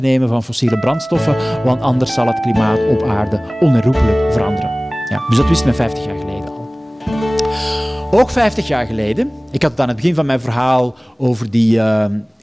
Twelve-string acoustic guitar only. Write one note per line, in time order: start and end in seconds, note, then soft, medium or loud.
1.15 2.54 A2 medium
1.15 2.54 E3 medium
1.15 2.55 A3 medium
1.15 2.55 C#4 medium
1.15 2.56 E4 medium
1.15 2.57 A4 medium
2.55 3.95 A2 medium
2.55 3.92 E3 medium
2.55 3.93 A3 medium
2.55 3.94 C#4 medium
2.55 3.94 E4 medium
2.55 3.95 A4 medium
3.93 5.38 D3 medium
3.93 5.39 A3 medium
3.93 5.40 D4 medium
3.93 5.40 F#4 medium
3.93 5.41 A4 medium
5.38 6.99 D3 medium
5.38 7.06 A3 medium
5.38 7.06 D4 medium
5.38 7.06 F#4 medium
5.38 7.07 A4 medium
7.00 11.01 D3 medium
7.07 11.09 A3 medium
7.12 11.14 D4 medium
7.18 11.19 F#4 medium
7.18 11.23 A4 medium